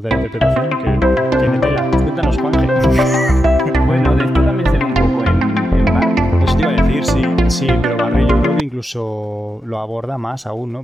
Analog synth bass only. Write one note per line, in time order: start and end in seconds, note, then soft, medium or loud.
0.11 0.23 C2 loud
0.41 0.54 C2 loud
0.87 0.99 C2 medium
1.02 1.14 C2 medium
1.32 1.45 C2 loud
1.47 1.60 C3 medium
1.63 1.75 C2 medium
1.93 2.05 C2 loud
2.23 2.36 A#1 medium
2.53 2.66 C2 loud
2.84 2.96 C2 medium
3.29 3.42 C2 medium
3.45 3.57 C2 medium
3.75 3.87 C2 loud
3.90 4.02 C3 medium
4.05 4.17 C2 loud
4.35 4.48 C2 medium
4.66 4.78 G1 medium
4.96 5.08 F1 loud
5.26 5.39 F1 loud
5.72 5.84 F1 loud
5.87 5.99 F1 medium
6.17 6.30 F1 loud
6.32 6.45 F2 medium
6.48 6.60 F1 loud
6.78 6.90 F1 loud
7.08 7.21 A1 medium
7.38 7.51 A#1 loud
7.69 7.81 A#1 loud
8.14 8.27 A#1 loud
8.29 8.42 A#1 medium